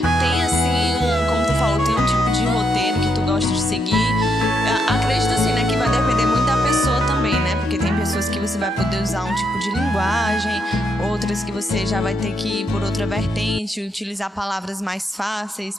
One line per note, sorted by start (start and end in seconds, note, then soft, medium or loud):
0.03 0.34 E2 medium
0.03 0.44 E2 medium
0.03 0.34 B2 medium
0.03 0.35 E3 medium
0.03 1.96 G#3 medium
0.03 0.35 B3 medium
0.03 1.96 E4 medium
0.03 0.34 E4 medium
0.03 0.29 F#4 medium
0.03 1.95 G#4 medium
0.03 0.32 G#4 medium
0.03 1.96 B4 medium
0.03 0.25 D#5 medium
0.03 0.35 G#5 loud
0.25 1.96 G#4 medium
0.25 1.97 E5 medium
0.33 0.51 E3 soft
0.33 0.52 B3 medium
0.33 0.52 E4 medium
0.33 0.52 G#4 medium
0.33 1.01 F#5 loud
0.51 0.83 E2 medium
0.51 0.93 E2 medium
0.51 0.83 B2 medium
0.51 0.83 E3 medium
0.51 0.83 B3 medium
0.51 0.81 E4 medium
0.51 0.80 G#4 medium
0.81 0.98 E3 medium
0.81 1.00 B3 medium
0.81 1.00 E4 medium
0.81 1.00 G#4 medium
1.00 1.42 D#2 medium
1.00 1.31 E3 medium
1.00 1.32 B3 medium
1.00 1.31 E4 medium
1.00 1.30 G#4 medium
1.00 1.17 F5 loud
1.17 1.78 E5 loud
1.31 1.48 E3 soft
1.31 1.49 B3 soft
1.31 1.49 E4 soft
1.31 1.49 G#4 medium
1.48 1.90 C#2 medium
1.48 1.79 E2 medium
1.48 1.80 B2 medium
1.48 1.80 E3 medium
1.48 1.80 B3 medium
1.48 1.79 E4 medium
1.48 1.78 G#4 medium
1.79 1.97 E3 soft
1.79 1.97 B3 soft
1.79 1.98 E4 medium
1.79 1.97 G#4 medium
1.79 1.99 C#5 medium
1.97 2.79 B1 medium
1.97 2.28 B2 medium
1.97 2.28 F#3 medium
1.97 3.90 F#3 medium
1.97 3.90 B3 medium
1.97 2.29 B3 medium
1.97 3.90 D#4 medium
1.97 2.27 D#4 medium
1.97 2.25 F#4 medium
1.97 2.22 G#4 medium
1.97 3.90 B4 medium
1.97 2.29 D#5 loud
1.97 3.91 D#5 medium
2.22 3.90 F#4 medium
2.26 2.45 B3 soft
2.26 2.45 D#4 medium
2.26 2.45 F#4 medium
2.26 2.45 F#5 medium
2.44 2.76 B2 medium
2.44 2.77 F#3 medium
2.44 2.77 B3 medium
2.44 2.76 D#4 medium
2.44 2.74 F#4 loud
2.44 3.39 F#5 medium
2.75 2.93 B3 medium
2.75 2.94 D#4 medium
2.75 2.94 F#4 medium
2.93 3.76 F#1 medium
2.93 3.25 F#3 medium
2.93 3.25 B3 medium
2.93 3.24 D#4 medium
2.93 3.22 F#4 medium
3.24 3.42 B3 soft
3.24 3.42 D#4 medium
3.24 3.42 F#4 medium
3.42 3.73 B2 loud
3.42 3.74 F#3 medium
3.42 3.74 B3 medium
3.42 3.73 D#4 loud
3.42 3.71 F#4 loud
3.73 3.92 B3 medium
3.73 3.92 D#4 medium
3.73 3.91 F#4 medium
3.90 4.73 A1 loud
3.90 4.22 A2 medium
3.90 7.76 C#3 medium
3.90 5.84 E3 medium
3.90 4.22 A3 medium
3.90 5.84 A3 medium
3.90 4.23 C#4 medium
3.90 4.22 E4 medium
3.90 4.20 A4 medium
3.90 4.24 B5 loud
4.22 4.39 C#4 medium
4.22 4.40 E4 medium
4.22 4.40 A4 medium
4.22 4.91 A5 loud
4.39 4.71 A2 medium
4.39 4.71 A3 medium
4.39 4.71 C#4 medium
4.39 4.71 E4 medium
4.39 5.85 E4 medium
4.39 4.69 A4 medium
4.39 4.67 B4 medium
4.39 5.86 C#5 medium
4.67 5.86 A4 medium
4.67 4.88 A4 medium
4.72 4.89 C#4 medium
4.72 4.89 E4 medium
4.89 5.30 G#1 medium
4.89 5.20 A3 medium
4.89 5.20 C#4 medium
4.89 5.20 E4 medium
4.89 5.18 A4 medium
4.89 5.71 F#5 loud
5.20 5.37 C#4 soft
5.20 5.37 E4 soft
5.20 5.37 A4 soft
5.37 5.79 A1 medium
5.37 5.68 A2 medium
5.37 5.68 A3 medium
5.37 5.69 C#4 medium
5.37 5.68 E4 medium
5.37 5.67 A4 medium
5.68 5.87 C#4 soft
5.68 5.87 E4 soft
5.68 5.86 A4 medium
5.68 5.85 E5 medium
5.85 6.27 B1 medium
5.85 7.79 D#3 medium
5.85 6.17 B3 medium
5.85 7.79 B3 medium
5.85 7.78 D#4 medium
5.85 6.17 D#4 medium
5.85 7.78 F#4 medium
5.85 6.17 F#4 medium
5.85 6.12 C#5 medium
5.85 6.16 C#5 medium
5.85 7.58 D#5 loud
6.12 7.79 B4 medium
6.17 6.34 D#4 soft
6.17 6.35 F#4 medium
6.17 6.35 C#5 medium
6.34 6.76 B1 medium
6.34 6.66 B3 medium
6.34 6.66 D#4 medium
6.34 6.66 F#4 medium
6.34 6.64 C#5 medium
6.65 6.83 D#4 medium
6.65 6.84 F#4 medium
6.65 6.83 C#5 medium
6.65 6.99 D5 medium
6.83 7.25 C#2 medium
6.83 7.14 B3 medium
6.83 7.14 D#4 medium
6.83 7.14 F#4 medium
6.83 7.13 C#5 medium
7.01 7.16 B4 medium
7.14 7.32 D#4 soft
7.14 7.32 F#4 soft
7.14 7.31 A4 medium
7.14 7.32 C#5 medium
7.32 7.73 D#2 medium
7.32 7.63 B3 medium
7.32 7.63 D#4 medium
7.32 7.62 F#4 medium
7.32 7.62 B4 medium
7.32 7.60 C#5 loud
7.61 7.81 D#4 medium
7.61 7.81 F#4 medium
7.61 7.80 C#5 medium
7.79 8.11 E2 medium
7.79 8.62 E2 medium
7.79 8.11 E3 medium
7.79 8.11 G#3 medium
7.79 8.12 B3 medium
7.79 8.10 E4 medium
7.79 8.12 G4 medium
7.79 8.09 G#4 medium
8.10 8.26 G#3 soft
8.10 8.27 B3 medium
8.10 8.29 E4 medium
8.10 8.28 G#4 medium
8.10 8.60 D5 medium
8.28 8.59 G#3 medium
8.28 8.60 B3 medium
8.28 8.59 E4 medium
8.28 8.58 G#4 medium
8.59 8.76 G#3 soft
8.59 8.77 B3 soft
8.59 8.78 E4 medium
8.59 8.77 G#4 medium
8.59 8.77 G5 medium
8.76 9.59 B1 medium
8.76 9.08 E2 medium
8.76 9.08 E3 medium
8.76 9.09 G#3 medium
8.76 9.09 B3 medium
8.76 9.08 E4 medium
8.76 9.07 G#4 medium
8.76 9.16 E5 medium
9.08 9.24 G#3 soft
9.08 9.25 B3 soft
9.08 9.27 E4 soft
9.08 9.26 G#4 soft
9.25 9.57 G#3 soft
9.25 9.57 B3 medium
9.25 9.57 E4 medium
9.25 9.56 G#4 medium
9.25 9.71 B5 loud
9.57 9.75 G#3 soft
9.57 9.75 B3 soft
9.57 9.76 E4 soft
9.57 9.75 G#4 soft
9.75 10.06 E2 medium
9.75 10.56 E2 medium
9.75 10.06 E3 medium
9.75 10.06 G#3 medium
9.75 10.07 B3 medium
9.75 10.06 E4 medium
9.75 10.05 G#4 medium
9.75 11.48 G#5 loud
10.06 10.22 G#3 soft
10.06 10.23 B3 soft
10.06 10.24 E4 soft
10.06 10.24 G#4 soft
10.23 10.54 G#3 medium
10.23 10.55 B3 soft
10.23 10.54 E4 medium
10.23 10.52 G#4 medium
10.53 10.71 G#3 soft
10.53 10.71 B3 soft
10.53 10.72 E4 medium
10.53 10.72 G#4 medium
10.71 11.54 B1 medium
10.71 11.03 E2 medium
10.71 11.03 E3 medium
10.71 11.03 G#3 medium
10.71 11.03 B3 medium
10.71 11.03 E4 medium
10.71 11.01 G#4 medium
11.02 11.19 G#3 soft
11.02 11.20 B3 soft
11.02 11.21 E4 soft
11.02 11.21 G#4 soft
11.20 11.52 G#3 medium
11.20 11.52 B3 medium
11.20 11.51 E4 medium
11.20 11.50 G#4 medium
11.51 11.70 B3 soft
11.51 11.70 E4 medium
11.51 11.69 G#4 medium
11.55 11.69 G#3 soft
11.69 12.52 A1 medium
11.69 12.00 A2 medium
11.69 12.01 A3 medium
11.69 12.01 C#4 medium
11.69 12.01 E4 medium
11.69 11.99 A4 medium
12.00 12.18 C#4 medium
12.00 12.19 E4 soft
12.00 12.18 A4 medium
12.19 12.50 A3 medium
12.19 12.50 C#4 medium
12.19 12.50 E4 medium
12.19 12.48 A4 medium
12.50 12.68 C#4 soft
12.50 12.68 E4 soft
12.50 12.67 A4 medium
12.67 13.09 G#1 medium
12.67 12.98 A2 medium
12.67 12.99 A3 medium
12.67 12.99 C#4 medium
12.67 12.98 E4 medium
12.67 12.96 A4 medium
12.98 13.15 C#4 soft
12.98 13.16 E4 soft
12.98 13.16 A4 medium
13.15 13.58 A1 medium
13.15 13.47 A3 medium
13.15 13.47 C#4 medium
13.15 13.47 E4 medium
13.15 13.45 A4 medium
13.46 13.59 C#4 soft
13.46 13.59 E4 soft
13.46 13.59 A4 medium